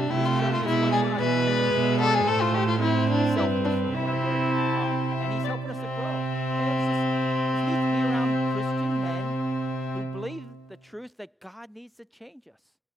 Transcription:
Already playing: D4
0.09 C3 A3 E4 G5
0.25 F4
0.39 G4 E5
0.53 F4
0.65 B2 G#3 E4 E5
0.92 G#4 D5
1.19 B2 E3 B4 E5
1.46 G#3 D5
1.73 B2 E5
1.99 A4 D5
2.15 G#4
2.26 A2 A3 A4 C5
2.42 F4
2.55 G4
2.68 F4
2.80 C4 E4 C5
3.10 D4
3.37 G2 E4 B4
3.65 D4
3.94 C3 C4 E4 E5
4.53 A5
4.82 G5
5.12 E5
5.44 D5
5.74 C3 C4 E5

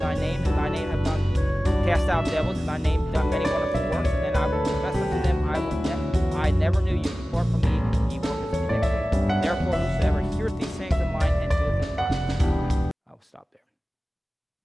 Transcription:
Already playing: E3 A3 C#4 G4 C#5
0.03 E2
0.15 F1 B4, open hi-hat
0.45 E1 E3 G3 D4 F#4 A4, kick, closed hi-hat
0.76 B4, closed hi-hat
0.93 F#1
1.05 snare, closed hi-hat
1.35 F#1 C#5, kick, closed hi-hat
1.64 G1 E3 G3 D4 F#4 D5, kick, snare, closed hi-hat
1.95 kick, closed hi-hat
2.12 A1 E5
2.25 muted fingered electric bass stroke, snare, closed hi-hat
2.43 B1
2.55 E2, open hi-hat
2.84 E1 A4, kick, closed hi-hat
3.14 G3 D4 F#4 B4, kick, closed hi-hat
3.32 C#5, muted fingered electric bass stroke, closed hi-hat
3.45 D5, snare, closed hi-hat
3.74 B1 E5, closed hi-hat
3.92 E2 D5, closed hi-hat
4.04 C#5, kick, closed hi-hat
4.34 D2 B4, kick, closed hi-hat
4.52 A4
4.65 snare, closed hi-hat
4.94 B1 G4, open hi-hat
5.12 E2 F#4
5.24 D2, kick, closed hi-hat
5.53 F#3 C#4 E4, closed hi-hat
5.71 D2, closed hi-hat
5.84 snare, closed hi-hat
6.14 E2 F#4, kick, closed hi-hat
6.31 closed hi-hat
6.44 F#2, kick, closed hi-hat
6.73 kick, closed hi-hat
6.90 D2
7.04 snare, closed hi-hat
7.33 A#1, snare, open hi-hat
7.63 A1 G3 B3 C#4, kick, closed hi-hat
7.93 kick, closed hi-hat
8.10 closed hi-hat
8.23 A4, snare, closed hi-hat
8.53 E2 C#5, closed hi-hat
8.69 A2 D5
8.82 E5, kick, snare, closed hi-hat
9.11 G2 G3 B3 C#4, kick, closed hi-hat
9.29 F#5
9.43 snare, closed hi-hat
9.60 E2
9.72 F1 E5, open hi-hat
10.02 E1 G3 D4 F#4, kick, closed hi-hat
10.32 closed hi-hat
10.48 muted fingered electric bass stroke, closed hi-hat
10.61 snare, closed hi-hat
10.90 E1 E5, kick, closed hi-hat
11.20 E1 D5, kick, snare, closed hi-hat
11.50 D5, kick, closed hi-hat
11.67 F#1
11.81 snare
11.98 F#5
12.10 F1, snare
12.29 snare
12.39 E1 E3 B3 D4 G4, kick, closed hi-hat
12.70 kick, closed hi-hat
12.87 muted fingered electric bass stroke

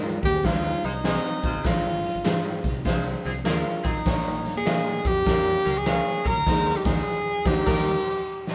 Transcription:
Already playing: G#2 G#3 D#4 A#4
0.03 G#3 F4
0.22 D#2 A#3 G4, kick, closed hi-hat, tambourine, high conga, low conga
0.33 C4 G#4
0.43 G#3 D#4 F4 C5, kick, snare, closed hi-hat, tambourine, high conga
0.64 G3 D#4
0.83 C2 G#3 D#4 C5, closed hi-hat, tambourine, high conga
1.04 G#3 C4 D#4 G#4 C5 D#5 G#5, snare, clap, closed hi-hat, tambourine, high conga
1.43 A#1 G#3 F4 C5, kick, closed hi-hat, tambourine, high conga, low conga
1.54 G1
1.64 G#1 G#3 F4 C5, kick, snare, closed hi-hat
2.03 closed hi-hat, tambourine, high conga
2.15 G#1
2.24 G#2 G#3 F4 G#4 C5 F5, snare, clap, closed hi-hat, tambourine, muted conga
2.63 C2, kick, closed hi-hat, high conga, low conga
2.85 G#3 F4 C5, kick, snare, closed hi-hat, tambourine, high conga
3.24 C2 F3 C4 G#4, closed hi-hat, tambourine, high conga
3.44 D#2 F3 G#3 C4 F4 G#4 A#4 C5 F5, snare, clap, closed hi-hat, tambourine, muted conga, high conga
3.48 F4
3.83 G#1 F3 C4 D#4 G#4, kick, closed hi-hat, tambourine, high conga, low conga
3.96 A1
4.06 A#1 A#3 F4 C#5, kick, snare, closed hi-hat, tambourine
4.45 closed hi-hat, tambourine, muted conga, high conga
4.56 A#2 G#4
4.65 A#2 A#3 F4 A#4 C#5 D#5 F5, snare, clap, closed hi-hat, tambourine
5.05 F2 G4, kick, closed hi-hat, tambourine, muted conga, high conga, low conga
5.25 F3 A#3 C#4 F4 A#4, kick, snare, closed hi-hat, tambourine, high conga
5.64 C#2 F3 C#4 A#4, closed hi-hat, tambourine, high conga
5.77 G#4
5.86 F3 A#3 C#4 F4 A#4 C#5 F5, snare, clap, closed hi-hat, tambourine, muted conga, high conga
6.24 A#1 F3 C#4 A#4, kick, closed hi-hat, tambourine, muted conga, high conga, low conga
6.37 D2
6.46 D#2 G#3 D#4 G#4 C5 D#5, kick, snare, crash
6.76 G4
6.85 D#2 G#3 D#4 G#4 C5 D#5, kick, snare
7.45 D#2 G#3 D#4 G4 G#4 C5 D#5, kick, snare
7.66 D#2 G3 D#4 G4 A#4 D#5, kick, snare, crash
8.47 snare

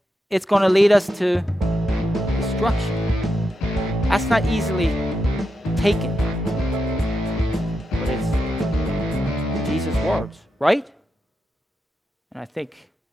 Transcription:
0.55 snare
0.68 snare
0.81 snare
0.94 snare
1.08 snare
1.35 mid tom
1.48 mid tom
1.61 A1 A2 E3 A4 C#5 E5, kick, crash
1.88 A1 A2 E3, kick, crash
2.02 A1 A2 E3
2.14 A1 A2 E3 A4 C#5 E5, snare, crash
2.27 C2 C3 G3 C4, kick
2.41 A4 C#5 E5, crash
2.68 A1 A2 E3 A3, kick, crash
2.96 crash
3.08 A2 A3 E4, kick
3.22 A1 A2 E3, snare, crash
3.50 crash
3.61 A1 A2 E3 A3, kick
3.75 A4 C#5 G5, kick, crash
3.88 A1 A2 E3
4.03 C2 C3 G3 C4, kick, crash
4.30 A1 A2 E3 A4 C#5 F#5, snare, crash
4.44 D#2 D#3 A#3 D#4, kick
4.57 A4 C#5 E5, crash
4.83 D2 D3 A3 D4, kick, crash
5.11 A1 A2 E3, crash
5.24 C2 C3 G3, kick
5.39 muted overdriven electric guitar stroke, muted fingered electric bass stroke, muted distorted electric guitar stroke, snare, crash
5.65 A1 A2 E3, crash
5.78 A1 A2 E3, kick
5.91 A1 A2 E3 A4 C#5 E5, kick, crash, shaker
6.19 A1 A2 E3, kick, crash, shaker
6.32 A1 A2 E3, shaker
6.45 A1 A2 E3 A4 C#5 E5, snare, crash, shaker
6.57 C2 C3 G3 C4, kick
6.72 A4 C#5 E5, crash, shaker
6.86 shaker
6.98 A1 A2 E3 A3, kick, crash, shaker
7.25 crash, shaker
7.38 A2 A3 E4, kick, shaker
7.51 A1 A2 E3, snare, crash, shaker
7.67 shaker
7.80 crash
7.92 A1 A2 E3 A3, kick, shaker
8.05 A4 C#5 G5, kick, crash, shaker
8.19 A1 A2 E3, shaker
8.32 C2 C3 G3 C4, kick, crash, shaker
8.46 shaker
8.58 A1 A2 E3 A4 C#5 E5, snare, crash, shaker
8.72 D#2 D#3 A#3, kick, shaker
8.85 G1 G2 D3 A4 C#5 E5, crash, shaker
8.99 A1 A2 E3, shaker
9.11 C2 C3 G3, high tom, shaker
9.25 D2 D3 A3 D4, high tom, shaker
9.38 shaker
9.53 snare, shaker
9.65 E3 B3 E4, snare, shaker
9.69 E2
9.81 shaker
9.93 A1 A2 E3 A3 C#4 E4 A4 C#5 E5, kick, crash, shaker

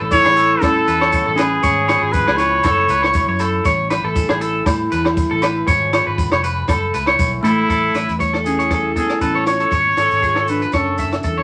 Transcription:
Already playing: A2 C#4 E4
0.00 A1 A4
0.11 E3 E4 C#5, kick, maracas
0.25 A1 G#4, cross-stick, low agogo
0.36 E4 A4, closed hi-hat, maracas
0.61 A2 C#4 E4 A4, kick, cross-stick, low agogo, maracas
0.87 E2 A2 E4 B4, closed hi-hat, maracas
1.01 C#5, cross-stick, low agogo
1.12 B2, kick, maracas
1.27 A1 A4
1.36 A2 C#4 G#4 B4, cross-stick, closed hi-hat, low agogo, maracas
1.63 G#1 G#2 C#4 C#5, kick, maracas
1.88 F4 C#5, cross-stick, closed hi-hat, low agogo, maracas
2.02 G#1 G#4
2.11 F3 F4 B4, kick, maracas
2.27 C#2 G#4, cross-stick, low agogo
2.36 E4 G#4 B4 C#5, closed hi-hat, maracas
2.63 F#1 A3 A4, muted steel-string acoustic guitar stroke, kick, cross-stick, low agogo, maracas
2.88 C#2 E4 B4, closed hi-hat, maracas
3.02 C#5, cross-stick, low agogo
3.13 F#3, kick, maracas
3.28 F#2 C#5
3.39 A4, closed hi-hat, low agogo, maracas
3.65 A1 A2 C#4 C#5, kick, maracas
3.90 E4 B4, cross-stick, closed hi-hat, low agogo, maracas
4.04 A1 A4
4.15 E3, kick, maracas
4.29 A1 G#4, cross-stick, low agogo
4.41 A4, closed hi-hat, maracas
4.66 A2 E4, muted clean electric guitar stroke, kick, cross-stick, low agogo, maracas
4.92 E2 A2 A4 B4, closed hi-hat, maracas
5.05 cross-stick, low agogo
5.17 E4, kick, maracas
5.31 A1 A4
5.42 A4 B4, cross-stick, closed hi-hat, low agogo, maracas
5.67 G#1 G#2 F3 C#4 F4 G#4 C#5, kick, maracas
5.93 F4 C#5, cross-stick, closed hi-hat, low agogo, maracas
6.06 G#1 B4
6.18 A2, kick, maracas
6.31 F1 C#5, cross-stick, low agogo
6.43 G#2 B4, closed hi-hat, maracas
6.68 F#1 A3 A4, muted steel-string acoustic guitar stroke, kick, cross-stick, low agogo, maracas
6.94 C#2 E4 B4, closed hi-hat, maracas
7.06 C#5, cross-stick, low agogo
7.19 B1 F#2, kick, maracas
7.43 A1 G#2 A3 E4 A4, closed hi-hat, low agogo, maracas
7.70 A1 A2 A4, kick, closed hi-hat, maracas
7.95 A1 C#4 B4, cross-stick, closed hi-hat, maracas
8.09 E2, closed hi-hat, maracas
8.20 E4 C#5, kick, closed hi-hat, maracas
8.33 A4, cross-stick
8.44 E3 C#4 G#4, closed hi-hat, maracas
8.59 C#5, closed hi-hat
8.70 E4 A4, kick, cross-stick, closed hi-hat, maracas
8.95 A2 B3 G#4 A4, kick, closed hi-hat, maracas
9.10 cross-stick, closed hi-hat, maracas
9.20 A1 C#4 A4 B4, kick, closed hi-hat, maracas
9.35 C#5
9.47 E4 F4 C#5, cross-stick, closed hi-hat, maracas
9.60 A4, closed hi-hat
9.71 G#1 C#5, muted steel-string acoustic guitar stroke, kick, closed hi-hat, maracas
9.97 G#1 G#4 A4, cross-stick, closed hi-hat, maracas
10.11 G#1, closed hi-hat, maracas
10.22 F4 G#4, kick, closed hi-hat, maracas
10.36 A4, cross-stick
10.47 F3 D4 B4, closed hi-hat, maracas
10.61 B4, closed hi-hat, maracas
10.72 F#1 F#2 C#4 A4 C#5, kick, cross-stick, closed hi-hat, maracas
10.98 E4 E5, kick, closed hi-hat, maracas
11.11 cross-stick, closed hi-hat, maracas
11.23 E2 E4 A4, kick, closed hi-hat, maracas
11.38 C#5

